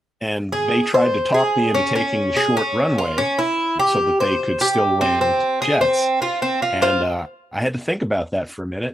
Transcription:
0, 0, Header, 1, 2, 480
1, 0, Start_track
1, 0, Key_signature, -4, "minor"
1, 0, Tempo, 405954
1, 383, Time_signature, 4, 2, 24, 8
1, 9825, End_track
2, 0, Start_track
2, 0, Title_t, "Cuban tres"
2, 0, Program_c, 0, 25
2, 621, Note_on_c, 0, 68, 71
2, 1090, Note_off_c, 0, 68, 0
2, 1114, Note_on_c, 0, 72, 58
2, 1578, Note_off_c, 0, 72, 0
2, 1588, Note_on_c, 0, 68, 64
2, 2057, Note_off_c, 0, 68, 0
2, 2063, Note_on_c, 0, 61, 73
2, 2297, Note_off_c, 0, 61, 0
2, 2311, Note_on_c, 0, 61, 62
2, 2780, Note_off_c, 0, 61, 0
2, 2796, Note_on_c, 0, 68, 68
2, 3030, Note_off_c, 0, 68, 0
2, 3036, Note_on_c, 0, 61, 71
2, 3504, Note_off_c, 0, 61, 0
2, 3527, Note_on_c, 0, 65, 65
2, 3757, Note_off_c, 0, 65, 0
2, 3758, Note_on_c, 0, 61, 77
2, 3992, Note_off_c, 0, 61, 0
2, 4003, Note_on_c, 0, 64, 68
2, 4469, Note_off_c, 0, 64, 0
2, 4487, Note_on_c, 0, 67, 74
2, 4951, Note_off_c, 0, 67, 0
2, 4970, Note_on_c, 0, 72, 65
2, 5432, Note_off_c, 0, 72, 0
2, 5452, Note_on_c, 0, 67, 69
2, 5913, Note_off_c, 0, 67, 0
2, 5923, Note_on_c, 0, 60, 75
2, 6147, Note_off_c, 0, 60, 0
2, 6161, Note_on_c, 0, 60, 59
2, 6626, Note_off_c, 0, 60, 0
2, 6642, Note_on_c, 0, 68, 72
2, 6865, Note_off_c, 0, 68, 0
2, 6870, Note_on_c, 0, 60, 70
2, 7339, Note_off_c, 0, 60, 0
2, 7351, Note_on_c, 0, 65, 67
2, 7586, Note_off_c, 0, 65, 0
2, 7593, Note_on_c, 0, 60, 71
2, 7826, Note_off_c, 0, 60, 0
2, 7831, Note_on_c, 0, 65, 61
2, 8049, Note_off_c, 0, 65, 0
2, 8063, Note_on_c, 0, 65, 70
2, 8068, Note_on_c, 0, 72, 67
2, 8075, Note_on_c, 0, 77, 81
2, 8290, Note_off_c, 0, 65, 0
2, 8293, Note_off_c, 0, 72, 0
2, 8295, Note_off_c, 0, 77, 0
2, 9825, End_track
0, 0, End_of_file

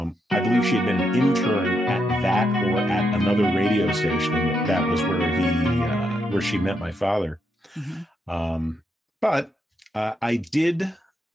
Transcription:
0, 0, Header, 1, 2, 480
1, 0, Start_track
1, 0, Key_signature, 6, "major"
1, 0, Tempo, 445765
1, 333, Time_signature, 4, 2, 24, 8
1, 10980, End_track
2, 0, Start_track
2, 0, Title_t, "Clean electric guitar"
2, 0, Program_c, 0, 27
2, 338, Note_on_c, 0, 54, 75
2, 344, Note_on_c, 0, 66, 59
2, 580, Note_on_c, 0, 58, 50
2, 816, Note_off_c, 0, 66, 0
2, 820, Note_on_c, 0, 66, 55
2, 1062, Note_on_c, 0, 61, 56
2, 1286, Note_off_c, 0, 58, 0
2, 1299, Note_on_c, 0, 58, 52
2, 1527, Note_off_c, 0, 61, 0
2, 1540, Note_on_c, 0, 61, 57
2, 1770, Note_off_c, 0, 66, 0
2, 1775, Note_on_c, 0, 66, 57
2, 2014, Note_on_c, 0, 47, 80
2, 2061, Note_off_c, 0, 58, 0
2, 2062, Note_off_c, 0, 61, 0
2, 2239, Note_off_c, 0, 47, 0
2, 2252, Note_on_c, 0, 47, 63
2, 2256, Note_off_c, 0, 66, 0
2, 2260, Note_on_c, 0, 66, 58
2, 2497, Note_on_c, 0, 56, 50
2, 2529, Note_off_c, 0, 54, 0
2, 2733, Note_off_c, 0, 66, 0
2, 2737, Note_on_c, 0, 66, 58
2, 2976, Note_on_c, 0, 63, 53
2, 3203, Note_off_c, 0, 56, 0
2, 3215, Note_on_c, 0, 56, 52
2, 3450, Note_off_c, 0, 63, 0
2, 3454, Note_on_c, 0, 63, 56
2, 3690, Note_off_c, 0, 66, 0
2, 3695, Note_on_c, 0, 66, 64
2, 3931, Note_off_c, 0, 63, 0
2, 3935, Note_on_c, 0, 63, 60
2, 4166, Note_off_c, 0, 47, 0
2, 4169, Note_off_c, 0, 66, 0
2, 4177, Note_on_c, 0, 51, 74
2, 4183, Note_on_c, 0, 66, 64
2, 4217, Note_off_c, 0, 56, 0
2, 4217, Note_off_c, 0, 63, 0
2, 4414, Note_on_c, 0, 58, 58
2, 4639, Note_off_c, 0, 66, 0
2, 4652, Note_on_c, 0, 66, 63
2, 4890, Note_on_c, 0, 59, 57
2, 5010, Note_off_c, 0, 59, 0
2, 5010, Note_on_c, 0, 61, 47
2, 5125, Note_off_c, 0, 58, 0
2, 5129, Note_on_c, 0, 58, 62
2, 5354, Note_off_c, 0, 61, 0
2, 5367, Note_on_c, 0, 61, 60
2, 5591, Note_off_c, 0, 66, 0
2, 5604, Note_on_c, 0, 66, 61
2, 5833, Note_off_c, 0, 61, 0
2, 5846, Note_on_c, 0, 61, 60
2, 6083, Note_off_c, 0, 66, 0
2, 6085, Note_on_c, 0, 46, 68
2, 6089, Note_off_c, 0, 51, 0
2, 6091, Note_on_c, 0, 65, 63
2, 6132, Note_off_c, 0, 61, 0
2, 6321, Note_off_c, 0, 58, 0
2, 6325, Note_on_c, 0, 56, 55
2, 6561, Note_off_c, 0, 65, 0
2, 6565, Note_on_c, 0, 65, 57
2, 6801, Note_on_c, 0, 62, 51
2, 7039, Note_off_c, 0, 56, 0
2, 7044, Note_on_c, 0, 56, 58
2, 7281, Note_off_c, 0, 62, 0
2, 7285, Note_on_c, 0, 62, 58
2, 7520, Note_off_c, 0, 65, 0
2, 7524, Note_on_c, 0, 65, 58
2, 7756, Note_off_c, 0, 62, 0
2, 7761, Note_on_c, 0, 62, 55
2, 8590, Note_off_c, 0, 62, 0
2, 8592, Note_off_c, 0, 46, 0
2, 8592, Note_off_c, 0, 56, 0
2, 8592, Note_off_c, 0, 65, 0
2, 10980, End_track
0, 0, End_of_file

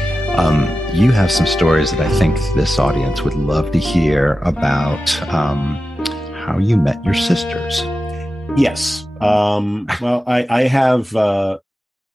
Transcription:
0, 0, Header, 1, 6, 480
1, 0, Start_track
1, 0, Key_signature, -3, "major"
1, 0, Tempo, 713436
1, 1390, Time_signature, 7, 3, 24, 8
1, 6303, End_track
2, 0, Start_track
2, 0, Title_t, "Felt piano"
2, 0, Program_c, 0, 0
2, 188, Note_on_c, 0, 65, 74
2, 476, Note_off_c, 0, 65, 0
2, 670, Note_on_c, 0, 67, 77
2, 814, Note_off_c, 0, 67, 0
2, 909, Note_on_c, 0, 65, 64
2, 1196, Note_off_c, 0, 65, 0
2, 1388, Note_on_c, 0, 67, 81
2, 1676, Note_off_c, 0, 67, 0
2, 1872, Note_on_c, 0, 65, 68
2, 2159, Note_off_c, 0, 65, 0
2, 2350, Note_on_c, 0, 67, 69
2, 2494, Note_off_c, 0, 67, 0
2, 2588, Note_on_c, 0, 65, 61
2, 2876, Note_off_c, 0, 65, 0
2, 3070, Note_on_c, 0, 58, 72
2, 3357, Note_off_c, 0, 58, 0
2, 3551, Note_on_c, 0, 65, 62
2, 3838, Note_off_c, 0, 65, 0
2, 4029, Note_on_c, 0, 63, 63
2, 4317, Note_off_c, 0, 63, 0
2, 4514, Note_on_c, 0, 58, 56
2, 4657, Note_off_c, 0, 58, 0
2, 4751, Note_on_c, 0, 58, 74
2, 5038, Note_off_c, 0, 58, 0
2, 5232, Note_on_c, 0, 65, 64
2, 5520, Note_off_c, 0, 65, 0
2, 5712, Note_on_c, 0, 63, 62
2, 5999, Note_off_c, 0, 63, 0
2, 6196, Note_on_c, 0, 58, 59
2, 6303, Note_off_c, 0, 58, 0
2, 6303, End_track
3, 0, Start_track
3, 0, Title_t, "French horn"
3, 0, Program_c, 1, 60
3, 0, Note_on_c, 1, 67, 104
3, 2348, Note_on_c, 1, 62, 70
3, 2359, Note_off_c, 1, 67, 0
3, 2829, Note_off_c, 1, 62, 0
3, 6303, End_track
4, 0, Start_track
4, 0, Title_t, "Violin"
4, 0, Program_c, 2, 40
4, 0, Note_on_c, 2, 74, 87
4, 675, Note_off_c, 2, 74, 0
4, 683, Note_on_c, 2, 74, 81
4, 1155, Note_on_c, 2, 72, 69
4, 1165, Note_off_c, 2, 74, 0
4, 1394, Note_on_c, 2, 71, 74
4, 1404, Note_off_c, 2, 72, 0
4, 2591, Note_off_c, 2, 71, 0
4, 3071, Note_on_c, 2, 63, 77
4, 3301, Note_on_c, 2, 62, 73
4, 3312, Note_off_c, 2, 63, 0
4, 3543, Note_on_c, 2, 60, 73
4, 3553, Note_off_c, 2, 62, 0
4, 4017, Note_off_c, 2, 60, 0
4, 4021, Note_on_c, 2, 58, 61
4, 4479, Note_off_c, 2, 58, 0
4, 4752, Note_on_c, 2, 58, 91
4, 5685, Note_off_c, 2, 58, 0
4, 6303, End_track
5, 0, Start_track
5, 0, Title_t, "Upright bass"
5, 0, Program_c, 3, 32
5, 0, Note_on_c, 3, 31, 73
5, 1365, Note_off_c, 3, 31, 0
5, 1393, Note_on_c, 3, 31, 67
5, 3044, Note_off_c, 3, 31, 0
5, 3072, Note_on_c, 3, 39, 58
5, 4725, Note_off_c, 3, 39, 0
5, 4753, Note_on_c, 3, 39, 62
5, 6303, Note_off_c, 3, 39, 0
5, 6303, End_track
6, 0, Start_track
6, 0, Title_t, "Frame drum"
6, 433, Note_on_c, 9, 64, 50
6, 500, Note_off_c, 9, 64, 0
6, 904, Note_on_c, 9, 64, 47
6, 971, Note_off_c, 9, 64, 0
6, 1383, Note_on_c, 9, 64, 66
6, 1450, Note_off_c, 9, 64, 0
6, 2111, Note_on_c, 9, 64, 43
6, 2178, Note_off_c, 9, 64, 0
6, 2590, Note_on_c, 9, 64, 44
6, 2657, Note_off_c, 9, 64, 0
6, 6303, End_track
0, 0, End_of_file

